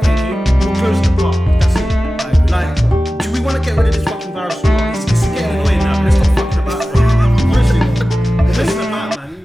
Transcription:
Already playing: nylon-string guitar C4 D#4 A4
0.02 nylon-string guitar F3, cello A3, kick, shaker
0.17 closed hi-hat, shaker
0.31 cello G3, nylon-string guitar D#4, toy piano A4
0.46 upright bass C2, closed hi-hat, shaker
0.60 upright bass F2, nylon-string guitar G4, shaker
0.74 nylon-string guitar A4, closed hi-hat, shaker
0.89 nylon-string guitar C4
1.03 kick, closed hi-hat, shaker
1.18 cello F3, toy piano G4, nylon-string guitar A4, shaker
1.32 closed hi-hat, shaker
1.46 nylon-string guitar D#4, kick
1.61 kick, closed hi-hat, shaker
1.75 cello A3, nylon-string guitar A4, cross-stick, shaker
1.90 kick, closed hi-hat, shaker
2.04 toy piano D4, nylon-string guitar D#4
2.19 closed hi-hat, low woodblock, shaker
2.33 upright bass D#2, nylon-string guitar D#3, kick, shaker
2.48 closed hi-hat, shaker
2.62 nylon-string guitar D4
2.77 upright bass A#1, closed hi-hat, shaker
2.91 upright bass D#2, nylon-string guitar G4, toy piano G4
3.06 closed hi-hat, shaker
3.20 nylon-string guitar A#3, cross-stick
3.34 closed hi-hat, shaker
3.48 nylon-string guitar G4, shaker
3.63 closed hi-hat, shaker
3.77 nylon-string guitar D4, toy piano A#4, kick, low woodblock
3.92 closed hi-hat, shaker
4.06 nylon-string guitar G4, cross-stick, shaker
4.21 closed hi-hat, shaker
4.35 nylon-string guitar D4
4.50 low woodblock, shaker
4.64 nylon-string guitar D#3, cello A3, toy piano G4, kick, shaker
4.79 closed hi-hat
4.93 cello G3, nylon-string guitar D4, shaker
5.07 upright bass A#1, cello F3, closed hi-hat, shaker
5.22 upright bass D#2, nylon-string guitar G4, shaker
5.36 closed hi-hat, shaker
5.50 cello G3, nylon-string guitar A#3, toy piano D4
5.65 kick, closed hi-hat, shaker
5.79 nylon-string guitar G4, shaker
5.94 closed hi-hat, shaker
6.08 nylon-string guitar D4, toy piano C5, kick
6.16 closed hi-hat
6.23 kick, shaker
6.37 nylon-string guitar G4, toy piano G4, cross-stick, shaker
6.51 kick, closed hi-hat, shaker
6.66 nylon-string guitar D4, toy piano G4
6.80 low woodblock, shaker
6.95 upright bass A#1, nylon-string guitar A#2, cello A3, toy piano G4, kick, shaker
7.09 closed hi-hat, shaker
7.23 cello G3, nylon-string guitar D4
7.38 upright bass F1, closed hi-hat, shaker
7.52 upright bass A#1, nylon-string guitar A4, shaker
7.67 closed hi-hat, shaker
7.81 toy piano D4, cross-stick
7.96 closed hi-hat, shaker
8.10 cello F3, nylon-string guitar A4, shaker
8.25 closed hi-hat, shaker
8.39 nylon-string guitar D4, kick, low woodblock
8.53 closed hi-hat, shaker
8.68 cello A3, toy piano G4, nylon-string guitar A4, cross-stick, shaker
8.82 closed hi-hat, shaker
8.97 nylon-string guitar D4
9.11 low woodblock, shaker

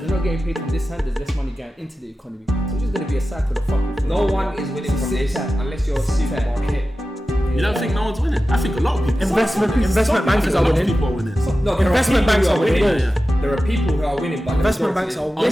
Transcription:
0.08 sub bass E1, synth keys E3 B3 D4 G4, kick, shaker
0.39 shaker
0.56 synth keys E3 B3 D4 G4, cross-stick, shaker
0.69 kick, shaker
0.98 sub bass D1, cross-stick, shaker
1.16 cross-stick, shaker
1.29 kick, snare
2.48 sub bass G1, synth keys F#3 B3 D4 G4, kick, shaker
2.79 shaker
2.96 synth keys F#3 B3 D4 G4, cross-stick, shaker
3.09 kick, shaker
3.39 sub bass F#1, shaker
3.56 cross-stick, shaker
3.68 synth keys F#3 B3 D4 G4, kick, shaker
3.98 sub bass G1, cross-stick, shaker
4.16 synth keys F#3 B3 D4 G4, shaker
4.28 kick, cross-stick, shaker
4.58 synth keys F#3 B3 D4 G4, cross-stick, shaker
4.76 shaker
4.88 sub bass G1, synth keys F#3 B3 D4 G4, kick, shaker
5.19 shaker
5.36 synth keys F#3 B3 D4 G4, cross-stick, shaker
5.49 kick, shaker
5.79 sub bass F#1, shaker
5.96 cross-stick, mid tom, shaker
6.08 synth keys F#3 B3 D4 G4, kick, shaker
6.38 sub bass G1, cross-stick, shaker
6.56 synth keys F#3 B3 D4 G4, shaker
6.68 kick, cross-stick, shaker
6.98 synth keys F#3 B3 D4 G4, shaker
7.16 shaker
7.28 sub bass C2, synth keys E3 B3 C4 G4, kick, shaker
7.59 shaker
7.76 synth keys E3 B3 C4 G4, cross-stick, shaker
7.89 kick, shaker
8.19 sub bass B1, shaker
8.36 cross-stick, mid tom, shaker
8.48 synth keys E3 B3 C4 G4, kick, shaker
8.78 sub bass C2, cross-stick, shaker
8.96 synth keys E3 B3 C4 G4, shaker
9.09 kick, cross-stick, shaker
9.38 synth keys E3 B3 C4 G4, cross-stick, shaker
9.56 shaker
9.68 sub bass C2, synth keys E3 B3 C4 G4, kick, high tom, shaker
9.99 high tom, shaker
10.16 synth keys E3 B3 C4 G4, high tom, shaker
10.29 kick, mid tom, shaker
10.58 sub bass B1, mid tom, shaker
10.76 mid tom, shaker
10.88 sub bass C2, synth keys E3 B3 C4 G4, kick, mid tom, shaker
11.19 mid tom, shaker
11.36 sub bass C2, synth keys E3 B3 C4 G4, mid tom, shaker
11.49 sub bass C3, kick, floor tom, shaker
11.78 sub bass C2, synth keys E3 B3 C4 G4, floor tom, shaker
11.96 floor tom, shaker
12.08 sub bass C2, synth keys E3 B3 C4 G4, kick, shaker
12.39 shaker
12.56 synth keys E3 B3 C4 G4, cross-stick, shaker
12.69 kick, shaker
12.99 sub bass B1, open hi-hat, shaker
13.16 cross-stick, mid tom, shaker
13.28 synth keys E3 B3 C4 G4, kick, shaker
13.58 sub bass C2, cross-stick, shaker
13.76 synth keys E3 B3 C4 G4, shaker
13.89 kick, cross-stick, shaker
14.18 synth keys E3 B3 C4 G4, cross-stick, shaker
14.36 shaker
14.48 sub bass C2, synth keys E3 B3 C4 G4, kick, shaker

